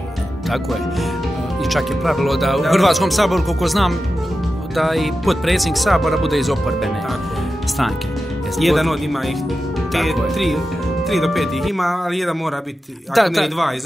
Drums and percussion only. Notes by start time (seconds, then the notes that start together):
0.16 kick, closed hi-hat
0.43 closed hi-hat, high conga
0.70 snare, closed hi-hat
0.85 high conga
0.97 kick, open hi-hat, high conga, low conga
1.23 kick, crash
1.37 closed hi-hat
1.50 kick, closed hi-hat
1.64 kick, snare, closed hi-hat
1.77 snare, closed hi-hat
1.91 kick, closed hi-hat
2.04 open hi-hat, low conga
2.19 closed hi-hat, high conga
2.31 kick, closed hi-hat, high conga
2.45 closed hi-hat, high conga
2.58 closed hi-hat
2.71 high conga
2.84 snare, closed hi-hat
2.98 closed hi-hat, high conga
3.10 kick, closed hi-hat, low conga
3.25 snare, closed hi-hat
3.37 kick, closed hi-hat
3.53 closed hi-hat
3.64 kick, closed hi-hat
3.78 kick, closed hi-hat
3.91 snare, closed hi-hat
4.04 kick, closed hi-hat
4.17 open hi-hat, low conga
4.30 closed hi-hat, high conga
4.43 kick, closed hi-hat, high conga
4.57 high conga
4.71 closed hi-hat
4.83 closed hi-hat, high conga
4.96 snare, closed hi-hat
5.09 snare, closed hi-hat, high conga
5.23 kick, open hi-hat, low conga
5.37 closed hi-hat
5.49 kick, closed hi-hat
5.63 closed hi-hat
5.76 kick, closed hi-hat
5.90 kick, closed hi-hat
6.02 snare, closed hi-hat
6.16 kick, closed hi-hat
6.29 open hi-hat
6.43 closed hi-hat, high conga
6.56 kick, closed hi-hat, high conga
6.70 closed hi-hat, high conga
6.82 closed hi-hat
6.97 high conga
7.09 snare, closed hi-hat
7.23 snare, closed hi-hat, high conga
7.36 kick, closed hi-hat, low conga
7.50 snare, closed hi-hat
7.62 kick, closed hi-hat
7.77 closed hi-hat
7.89 kick, closed hi-hat, low conga
8.03 kick, closed hi-hat
8.16 snare, closed hi-hat
8.30 kick, closed hi-hat
8.43 open hi-hat, low conga
8.57 closed hi-hat, high conga
8.70 kick, closed hi-hat, high conga
8.84 snare, high conga
8.97 closed hi-hat, low conga
9.11 closed hi-hat, high conga
9.23 snare, closed hi-hat, high conga
9.37 closed hi-hat, high conga
9.50 kick, snare, open hi-hat, low conga
9.64 closed hi-hat, low conga
9.76 kick, closed hi-hat
9.90 closed hi-hat
10.03 kick, closed hi-hat
10.17 kick, closed hi-hat
10.29 snare, closed hi-hat
10.43 kick, closed hi-hat
10.56 open hi-hat, low conga
10.70 closed hi-hat
10.82 kick, closed hi-hat, high conga
10.97 closed hi-hat, high conga
11.10 closed hi-hat
11.25 high conga
11.36 snare, closed hi-hat
11.50 closed hi-hat, high conga
11.63 kick, closed hi-hat, low conga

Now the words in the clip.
tako je. E, I čak je pravilo da u Da, Hrvatskom saboru, koliko znam, da i potpredsjednik sabora bude iz oporbene Tako je. stranke. E, to- Jedan od ima ih pet, Tako je. tri, tri do pet ih ima, ali jedan mora biti, ako Da, ne ta- dva iz